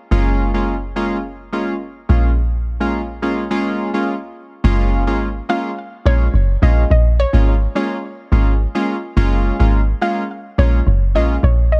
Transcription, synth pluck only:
5.50 6.02 F5 loud
6.06 6.64 C#5 loud
6.63 6.90 D#5 medium
6.91 7.17 D#5 medium
7.20 7.72 C#5 medium
7.76 8.85 C#5 medium
10.02 10.55 F5 loud
10.59 11.17 C#5 loud
11.15 11.44 D#5 loud
11.44 11.70 C#5 medium
11.72 11.80 D#5 medium

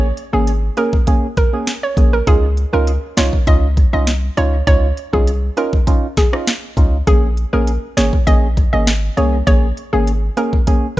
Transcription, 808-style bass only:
0.00 0.12 A#1 loud
0.33 0.70 G#1 medium
1.97 2.22 A#1 loud
2.27 2.65 C#2 loud
2.73 2.98 C#2 medium
3.17 3.30 C2 medium
3.47 3.85 C#2 loud
3.93 4.30 C2 medium
4.37 4.62 C#2 medium
4.67 4.92 C#2 loud
5.14 5.50 C2 medium
6.77 7.02 C#2 medium
7.07 7.45 A#1 loud
7.53 7.78 A#1 medium
7.97 8.11 G#1 medium
8.27 8.65 A#1 loud
8.73 9.10 G#1 medium
9.17 9.42 C2 medium
9.47 9.72 A#1 loud
9.93 10.30 G#1 medium

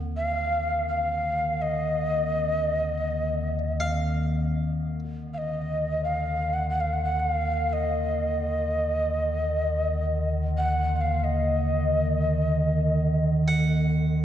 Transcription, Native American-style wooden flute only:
0.17 0.86 F5 medium
0.89 1.63 F5 medium
1.62 3.79 D#5 medium
5.34 5.39 F5 medium
5.38 6.02 D#5 medium
6.04 6.55 F5 medium
6.53 6.70 F#5 medium
6.70 6.82 F#5 medium
6.81 6.95 F5 medium
6.93 7.04 F#5 medium
7.04 7.21 F#5 medium
7.20 7.70 F5 medium
7.70 10.31 D#5 medium
7.70 7.74 F5 medium
10.58 10.96 F#5 medium
10.96 11.02 F#5 medium
11.01 11.19 F5 medium
11.19 11.25 F5 medium
11.24 13.32 D#5 medium

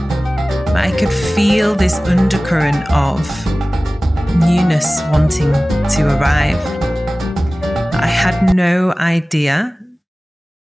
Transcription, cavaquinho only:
0.09 0.23 D#4 medium
0.09 0.23 A#4 medium
0.09 0.23 C5 medium
0.09 0.22 D#5 medium
0.23 0.47 A#4 soft
0.23 0.48 C5 soft
0.23 0.48 D#5 medium
0.49 0.60 D#4 medium
0.49 0.60 A#4 medium
0.49 0.60 C5 medium
0.49 0.60 D#5 medium
0.80 0.91 A#4 soft
0.80 0.92 C5 soft
0.80 0.92 D#5 soft
0.92 1.06 D#4 medium
0.92 1.06 A#4 medium
0.92 1.05 C5 medium
0.92 1.05 D#5 medium
1.06 1.21 A#4 soft
1.06 1.20 C5 soft
1.06 1.20 D#5 soft
1.22 1.47 F4 medium
1.22 1.48 A4 medium
1.22 1.48 C5 medium
1.22 1.49 D#5 medium
1.49 1.61 F4 soft
1.49 1.61 A4 soft
1.49 1.61 C5 medium
1.49 1.61 D#5 medium
1.62 1.72 F4 medium
1.62 1.73 A4 medium
1.62 1.72 C5 medium
1.62 1.73 D#5 medium
1.92 2.03 A4 soft
1.92 2.04 C5 soft
1.92 2.05 D#5 medium
2.04 2.18 F4 medium
2.04 2.18 A4 medium
2.04 2.18 C5 medium
2.04 2.17 D#5 medium
2.18 2.33 A4 soft
2.18 2.32 C5 soft
2.18 2.32 D#5 medium
2.34 2.47 A4 medium
2.34 2.47 D5 medium
2.34 2.47 F5 medium
2.34 2.47 A#5 medium
2.48 2.72 D5 soft
2.48 2.72 F5 soft
2.48 2.73 A#5 soft
2.73 2.83 A4 medium
2.73 2.84 D5 medium
2.73 2.84 F5 medium
2.73 2.84 A#5 medium
3.04 3.15 D5 soft
3.04 3.16 F5 soft
3.04 3.17 A#5 medium
3.16 3.30 A4 medium
3.16 3.29 D5 medium
3.16 3.28 F5 medium
3.16 3.27 A#5 medium
3.29 3.44 D5 soft
3.29 3.43 F5 soft
3.29 3.43 A#5 soft
3.45 3.71 G4 medium
3.45 3.71 A#4 medium
3.45 3.72 D5 medium
3.45 3.72 F5 medium
3.72 3.84 G4 soft
3.72 3.84 A#4 medium
3.72 3.84 D5 soft
3.72 3.84 F5 medium
3.85 3.95 G4 medium
3.85 3.96 A#4 medium
3.85 3.96 D5 medium
3.85 3.96 F5 medium
4.15 4.26 A#4 soft
4.15 4.26 D5 soft
4.15 4.27 F5 medium
4.27 4.41 G4 medium
4.27 4.40 A#4 medium
4.27 4.40 D5 medium
4.27 4.39 F5 medium
4.40 4.55 A#4 soft
4.40 4.55 D5 medium
4.40 4.54 F5 medium
4.56 4.70 D#4 medium
4.56 4.70 A#4 medium
4.56 4.70 C#5 medium
4.56 4.69 F#5 medium
4.71 4.96 A#4 soft
4.71 4.96 C#5 soft
4.71 4.96 F#5 soft
4.97 5.07 D#4 medium
4.97 5.07 A#4 medium
4.97 5.07 C#5 medium
4.97 5.07 F#5 medium
5.28 5.39 A#4 soft
5.28 5.40 C#5 soft
5.28 5.40 F#5 medium
5.40 5.53 D#4 medium
5.40 5.53 A#4 medium
5.40 5.52 C#5 medium
5.40 5.51 F#5 medium
5.52 5.67 A#4 soft
5.52 5.67 C#5 soft
5.52 5.67 F#5 medium
5.69 5.95 D#4 medium
5.69 5.96 G#4 medium
5.69 5.96 C5 medium
5.69 5.97 F#5 medium
5.97 6.08 D#4 medium
5.97 6.08 G#4 soft
5.97 6.09 C5 medium
5.97 6.09 F#5 medium
6.09 6.19 D#4 medium
6.09 6.19 G#4 medium
6.09 6.19 C5 medium
6.09 6.19 F#5 medium
6.40 6.51 G#4 soft
6.40 6.51 C5 medium
6.40 6.52 F#5 medium
6.52 6.65 D#4 medium
6.52 6.65 G#4 medium
6.52 6.64 C5 medium
6.52 6.63 F#5 medium
6.65 6.79 G#4 soft
6.65 6.79 C5 medium
6.65 6.78 F#5 medium
6.81 6.94 D4 medium
6.81 6.94 A#4 medium
6.81 6.94 D5 medium
6.81 6.94 G5 medium
6.96 7.19 A#4 soft
6.96 7.20 D5 soft
6.96 7.20 G5 medium
7.20 7.30 D4 medium
7.20 7.30 A#4 medium
7.20 7.31 D5 medium
7.20 7.31 G5 medium
7.52 7.62 A#4 soft
7.52 7.62 D5 soft
7.52 7.63 G5 soft
7.62 7.76 D4 medium
7.62 7.76 A#4 medium
7.62 7.76 D5 medium
7.62 7.75 G5 medium
7.76 7.91 A#4 soft
7.76 7.90 D5 soft
7.76 7.90 G5 soft
7.93 8.18 D4 medium
7.93 8.19 A#4 medium
7.93 8.19 D5 medium
7.93 8.20 G5 medium
8.19 8.30 D4 medium
8.19 8.31 A#4 soft
8.19 8.31 D5 medium
8.19 8.31 G5 medium
8.32 8.42 D4 medium
8.32 8.42 A#4 medium
8.32 8.42 D5 medium
8.32 8.42 G5 medium

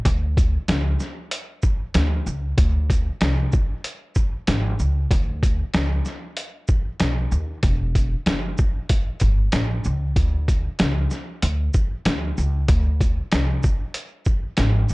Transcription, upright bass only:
0.05 0.55 D2 loud
0.68 0.93 C#2 medium
1.95 2.19 D2 loud
2.27 2.51 C#2 medium
2.58 3.07 D2 loud
3.21 3.45 C2 medium
4.48 4.72 G#1 loud
4.80 5.04 C#2 medium
5.11 5.60 D2 loud
5.74 5.99 C#2 medium
7.00 7.25 B1 medium
7.32 7.56 D#2 medium
7.64 8.13 E1 loud
8.26 8.51 F#1 medium
9.22 9.46 G1 medium
9.53 9.78 A1 medium
9.86 10.10 C#2 medium
10.16 10.65 D2 loud
10.80 11.04 C#2 medium
11.43 11.67 D2 loud
12.06 12.30 D2 loud
12.38 12.62 C#2 medium
12.69 13.18 D2 loud
13.33 13.57 C2 medium
14.59 14.83 G#1 loud

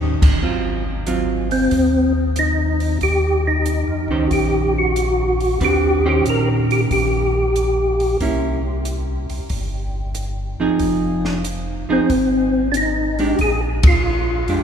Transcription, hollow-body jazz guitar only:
0.00 0.42 D#3 soft
0.00 0.42 C#4 soft
0.00 0.43 G4 soft
0.00 0.43 C5 soft
0.42 0.82 F#3 soft
0.42 0.83 C4 soft
0.42 0.83 F4 medium
1.07 1.47 F#3 medium
1.07 1.47 C4 medium
1.07 1.48 F4 medium
4.11 4.92 D#3 medium
4.11 4.92 C#4 medium
4.11 4.92 G4 medium
4.11 4.92 C5 medium
5.61 6.01 D3 medium
5.61 6.01 C4 soft
5.61 6.01 F#4 medium
5.61 6.02 B4 medium
6.05 7.43 D#3 medium
6.05 7.44 C#4 medium
6.05 7.44 G4 medium
6.05 7.44 C5 medium
8.21 8.61 A#3 soft
8.21 8.61 C#4 medium
8.21 8.61 E4 medium
10.60 11.41 F3 medium
10.60 11.41 C4 medium
10.60 11.41 D#4 medium
10.60 11.42 G#4 medium
11.89 12.07 F3 medium
11.89 12.08 C4 medium
11.89 12.08 D#4 medium
11.89 12.08 G#4 medium
13.19 13.37 G#3 medium
13.19 13.38 D4 medium
13.19 13.38 G4 medium
14.49 14.63 G#3 medium
14.49 14.63 D4 medium
14.49 14.63 G4 medium

